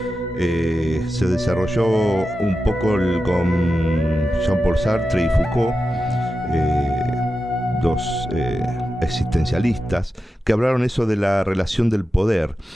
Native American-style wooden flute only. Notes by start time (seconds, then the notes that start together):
Already playing: B4
1.32 D5
1.91 E5
2.68 B4
4.00 D5
4.85 E5
5.44 A5
5.55 F#5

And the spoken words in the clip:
Se desarrolló un poco el- con Jean-Paul Sartre y Foucault, dos existencialistas, que hablaron eso de la relación del poder